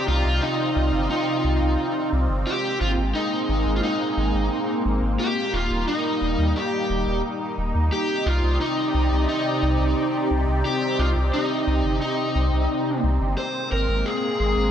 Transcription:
Already playing: C3 C4 D#4 F4 D5
0.08 C2 F4
0.25 C2
0.42 D#4
0.76 C2
0.93 G1
1.10 D#4
1.45 C2
1.62 C2
2.13 C2
2.30 G1
2.47 G#3 A#3 G4
2.81 G#1 F4
2.98 G#1
3.15 D#4
3.49 G#1
3.66 G#1
3.76 F4
3.83 D#4
4.17 G#1
4.34 G#1
4.85 G#1
5.02 G#1
5.19 G3 D#4 G4
5.53 D#1 F4
5.71 D#1
5.88 D#4
6.22 D#1
6.39 D#2
6.56 G4
6.90 D#1
7.07 D#1
7.58 D#1
7.75 D#2
7.92 C3 C4 G4 D5
8.26 C2 F4
8.43 C2
8.61 D#4
8.95 C2
9.12 C2
9.29 D#4
9.63 C2
9.80 C2
10.31 C2
10.48 C2
10.65 G4
10.99 C2 F4
11.16 C2
11.33 D#4
11.67 C2
11.84 G1
12.01 D#4
12.36 C2
12.53 C2
13.04 C2
13.21 G1
13.38 G#3 A#3 C5
13.72 G#1 A#4
13.89 G#1
14.06 G#4
14.40 G#1
14.57 G#1

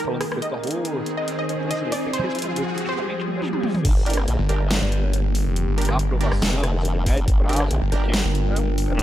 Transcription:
Already playing: D#3 A#3 D#4 G4 A#4 G5, riser
0.00 A#4
0.21 G#4, cross-stick, open hi-hat
0.32 cross-stick
0.42 D#3 C4 G#4 D#5, closed hi-hat
0.64 closed hi-hat
0.67 closed hi-hat
0.71 closed hi-hat
0.80 C5
0.85 closed hi-hat
1.06 closed hi-hat
1.17 D#5 G#5
1.28 closed hi-hat
1.39 D#5
1.49 closed hi-hat
1.71 D#5, closed hi-hat
1.92 D5, open hi-hat
2.13 F3 F4 C5, closed hi-hat
2.35 closed hi-hat
2.39 closed hi-hat
2.42 closed hi-hat
2.56 closed hi-hat
2.78 closed hi-hat
2.89 C5
2.99 swell
3.42 high tom
3.53 high tom
3.63 mid tom
3.74 mid tom
3.85 G1 D3 A#3 D4 G4, kick, closed hi-hat, crash
4.06 D4 G4 A#4, closed hi-hat
4.10 closed hi-hat
4.13 A#4, cross-stick, closed hi-hat
4.28 A#1, closed hi-hat
4.39 G1
4.48 G1 D4 G4 A#4 G5, closed hi-hat
4.71 snare, closed hi-hat
4.82 G1
4.92 closed hi-hat
5.13 closed hi-hat
5.35 open hi-hat
5.46 F1
5.56 closed hi-hat
5.67 G1
5.78 D4 G4 A#4, closed hi-hat
5.81 closed hi-hat
5.85 cross-stick, closed hi-hat
5.99 closed hi-hat
6.21 D4 G4 A#4, closed hi-hat
6.32 G1, cross-stick
6.42 F1, snare, closed hi-hat
6.64 cross-stick, closed hi-hat
6.85 closed hi-hat
7.06 kick, open hi-hat
7.17 closed hi-hat
7.28 G1 F4, kick, closed hi-hat
7.49 D4 G4 A#4, closed hi-hat
7.53 closed hi-hat
7.56 cross-stick, closed hi-hat
7.71 A#1, closed hi-hat
7.82 G1
7.92 G1 D4 G4 A#4, closed hi-hat
8.14 snare, closed hi-hat
8.25 G1
8.35 closed hi-hat
8.56 closed hi-hat
8.78 open hi-hat
8.89 F1

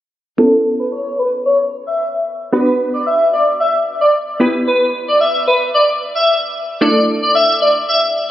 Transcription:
0.38 B3 C#4 E4 A4
0.80 B4
0.92 C#5
1.19 B4
1.46 C#5
1.87 E5
2.52 B3 D4 F#4 B4
2.94 D5
3.06 E5
3.33 D5
3.60 E5
4.01 D5
4.40 B3 E4 G4 B4
4.67 B4
5.08 D5
5.21 E5
5.47 B4
5.74 D5
6.15 E5
6.81 A3 D4 E4 A4 D5
7.22 D5
7.35 E5
7.62 D5
7.88 E5

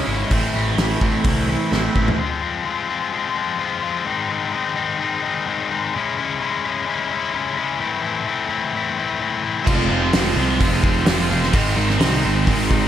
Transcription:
Already playing: C#3 G#3 C#4 E4
0.08 G#1 G#3 C#4 E4
0.31 A1 A2 E3 A3 C4 E4, kick, open hi-hat
0.54 A1 E3 A3 C4 E4
0.78 A1 A2 E3 A3 C4 E4, snare, open hi-hat
1.01 A1 A3 C4 E4, kick
1.24 C2 A2 E3 A3 C4 E4, kick, open hi-hat
1.48 E3 A3 C4 E4
1.72 A1 E3 A3 C4 E4, snare
1.96 A1 A3 C4 E4, kick
2.08 floor tom
2.17 F3 G#3 C4 F4
2.42 G#3 C4 F4
2.65 F3 G#3 C4 F4
2.88 F3 G#3 C4 F4
3.12 F3 G#3 C4 F4
3.35 G#3 C4 F4
3.59 F3 G#3 C4 F4
3.83 G#3 C4 F4
4.05 G#2 D#3 G#3 C4 D#4
4.29 G#3 C4 D#4
4.53 D#3 G#3 C4 D#4
4.76 G#2 D#3 G#3 C4 D#4
4.98 D#3 G#3 C4 D#4
5.23 G#3 C4 D#4
5.47 G#2 D#3 G#3 C4 D#4
5.71 G#3 C4 D#4
5.95 C#3 G#3 C#4 E4
6.17 G#3 C#4 E4
6.41 C#3 G#3 C#4 E4
6.65 C#3 G#3 C#4 E4
6.86 C#3 G#3 C#4 E4
7.11 G#3 C#4 E4
7.33 C#3 G#3 C#4 E4
7.57 G#3 C#4 E4
7.79 A2 E3 A3 C4 E4
8.03 A3 C4 E4
8.26 E3 A3 C4 E4
8.49 A2 E3 A3 C4 E4
8.74 E3 A3 C4 E4
8.98 A3 C4 E4
9.20 A2 E3 A3 C4 E4
9.44 A3 C4 E4
9.67 F1 F2 C3 F3 G#3 C4 F4, kick, crash
9.90 F1 G#3 C4 F4
10.13 F1 F3 G#3 C4 F4, snare, open hi-hat
10.36 C2 F3 G#3 C4 F4
10.60 F1 F2 C3 F3 G#3 C4 F4, kick, open hi-hat
10.64 F3
10.83 G#3 C4 F4, kick
11.06 F1 F3 G#3 C4 F4, snare, open hi-hat
11.30 F1 G#3 C4 F4
11.43 snare
11.53 G#1 G#2 D#3 G#3 C4 D#4, kick, open hi-hat
11.75 G#1 G#3 C4 D#4
11.89 snare
11.98 C2 G#2 D#3 G#3 C4 D#4, snare, open hi-hat
12.22 G#1 G#2 D#3 G#3 C4 D#4
12.46 G#1 G#2 D#3 G#3 C4 D#4, kick, open hi-hat
12.70 G#3 C4 D#4, kick

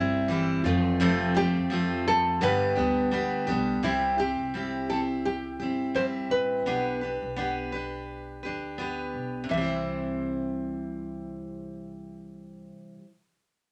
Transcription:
Already playing: G1 G3 C4 E4
0.28 E3 G3 C4 E4
0.64 F1 F3 A3 C4 F4
1.00 F2 C3 F3 A3 C4 F4
1.34 F3 A3 C4 F4 G4
1.56 F2
1.70 F3 A3 C4 F4
2.08 A4
2.41 G1 G2 D3 G3 B3 D4 G4 B4
2.75 D2 G3 B3 D4 G4
3.11 G3 B3 D4 G4
3.47 B1 G3 B3 D4 G4
3.82 C2 C3 G3 C4 E4 G4
4.18 C4 E4 G4
4.39 C2
4.54 G3 C4 E4 G4
4.89 C4 E4 G4 A4
5.25 G4
5.59 G1 C4 E4 G4
5.95 G3 C4 E4 G4 C5
6.30 A1 B4
6.65 B1 B3 D4 G4 B4
7.01 D4 G4 B4
7.22 B1
7.36 B3 D4 G4 B4
7.72 D4 G4 B4
8.43 D2 D4 G4 B4
8.78 B3 D4 G4 B4
9.14 B1
9.44 C3
9.49 C2 E3 E5
9.54 G3
9.58 C4 E4
9.65 C5

